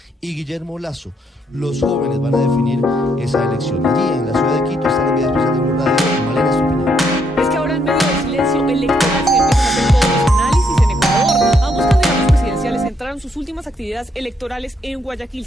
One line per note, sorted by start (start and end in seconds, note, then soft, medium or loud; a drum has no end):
1.45 3.45 C#3 medium
1.45 3.45 A#3 medium
1.45 9.48 F4 medium
1.45 9.48 G#4 medium
1.82 2.09 A#3 medium
1.82 2.09 C#4 medium
1.82 2.09 F4 medium
1.82 2.09 G#4 medium
2.33 2.60 A#3 medium
2.33 2.60 C#4 medium
2.33 2.60 F4 medium
2.33 2.60 A#4 medium
2.83 3.10 A#3 medium
2.83 3.10 C#4 medium
2.83 3.10 F4 medium
2.83 3.10 G4 medium
3.34 3.47 A#3 medium
3.34 3.47 C#4 medium
3.34 3.47 F4 medium
3.34 3.47 G4 medium
3.47 9.48 D#3 medium
3.47 7.46 C4 medium
3.84 4.11 C4 medium
3.84 4.11 D#4 medium
3.84 4.11 F4 medium
3.84 4.11 G#4 medium
4.34 4.61 C4 medium
4.34 4.61 D#4 medium
4.34 4.61 F4 medium
4.34 4.61 G#4 medium
4.85 5.12 C4 medium
4.85 5.12 D#4 medium
4.85 5.12 F4 medium
4.85 5.12 G#4 loud
4.98 5.21 G#5 medium
5.23 5.46 D#5 medium
5.35 5.48 C4 medium
5.35 5.48 D#4 medium
5.35 5.48 F4 medium
5.35 5.48 G#4 medium
5.86 6.13 C4 medium
5.86 6.13 D#4 medium
5.86 6.13 F4 medium
5.86 6.13 G#4 medium
5.99 snare medium
5.99 clap loud
6.36 6.63 C4 medium
6.36 6.63 D#4 medium
6.36 6.63 F4 medium
6.36 6.63 G#4 medium
6.87 7.13 C4 medium
6.87 7.14 D#4 medium
6.87 7.14 F4 medium
6.87 7.14 G#4 medium
7.00 snare medium
7.00 clap loud
7.37 7.50 C4 medium
7.37 7.50 D#4 medium
7.37 7.50 F4 medium
7.37 7.50 A#4 medium
7.50 9.50 C#4 medium
7.88 8.14 C#4 medium
7.88 8.14 D#4 medium
7.88 8.15 F4 medium
7.88 8.15 G#4 medium
8.01 snare medium
8.01 clap loud
8.38 8.65 C#4 medium
8.38 8.65 D#4 medium
8.38 8.65 F4 medium
8.38 8.65 G#4 medium
8.89 9.15 C#4 medium
8.89 9.15 D#4 medium
8.89 9.15 F4 medium
8.89 9.16 G#4 loud
9.01 snare medium
9.01 clap loud
9.27 9.38 G5 medium
9.27 9.50 G#5 medium
9.39 9.50 C#4 medium
9.39 9.52 D#4 medium
9.39 9.50 F4 medium
9.39 9.50 G#4 medium
9.51 11.51 C#3 medium
9.51 12.89 G#3 medium
9.51 9.65 A#3 medium
9.51 11.51 A#3 medium
9.51 9.65 C#4 medium
9.51 12.89 F4 medium
9.51 9.65 F4 medium
9.51 10.30 G#5 medium
9.51 kick loud
9.51 crash medium
9.77 9.90 A#3 medium
9.77 9.90 C#4 medium
9.77 9.90 F4 medium
9.77 9.91 G#4 medium
9.90 kick medium
10.02 10.55 A#3 medium
10.02 10.55 C#4 medium
10.02 10.55 F4 medium
10.02 10.56 A#4 medium
10.02 snare medium
10.02 clap loud
10.27 10.51 C6 medium
10.27 kick medium
10.53 11.05 A#5 medium
10.53 kick medium
10.78 kick medium
11.03 11.27 G5 medium
11.03 snare medium
11.03 clap loud
11.28 12.89 F5 medium
11.41 11.53 A#3 medium
11.41 11.53 C#4 medium
11.41 11.53 F4 medium
11.41 11.54 G4 medium
11.53 12.89 D#3 medium
11.53 12.89 C4 medium
11.53 kick loud
11.78 11.92 C4 medium
11.78 11.92 D#4 medium
11.78 11.92 F4 medium
11.78 11.92 G#4 medium
11.91 kick medium
12.03 12.50 C4 medium
12.03 12.50 D#4 medium
12.03 12.50 F4 medium
12.03 12.50 G#4 medium
12.03 snare medium
12.03 clap loud
12.29 kick medium